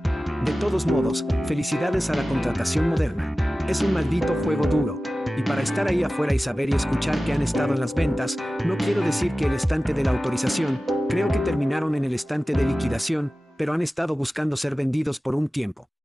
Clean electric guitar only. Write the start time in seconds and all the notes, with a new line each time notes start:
0.05 E4 F4 G4 C5
1.72 E4 F4 G4 B4
2.13 muted clean electric guitar stroke
2.34 E4 F4 G4 B4
2.76 E4 F4 G4 C5
3.18 muted clean electric guitar stroke
3.38 E4 F4 G4 D5
4.21 C4 D4 G4 B4
5.05 C4 D4 G4 B4
5.47 muted clean electric guitar stroke
5.68 C4 D4 G4 A4
6.10 C4 D4 G4 B4
6.51 muted clean electric guitar stroke
6.71 C4 D4 G4 B4
8.38 C4 D4 G4 B4
8.80 muted clean electric guitar stroke
9.01 C4 D4 G4 B4
9.43 C4 D4 G4 D5
9.85 muted clean electric guitar stroke
10.05 C4 D4 G4 B4
11.30 E4 F4 G4 C5
12.55 E4 F4 G4 C5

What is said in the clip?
De todos modos, felicidades a la contratación moderna. Es un maldito juego duro. Y para estar ahí afuera y saber y escuchar que han estado en las ventas, no quiero decir que el estante de la autorización, creo que terminaron en el estante de liquidación, pero han estado buscando ser vendidos por un tiempo.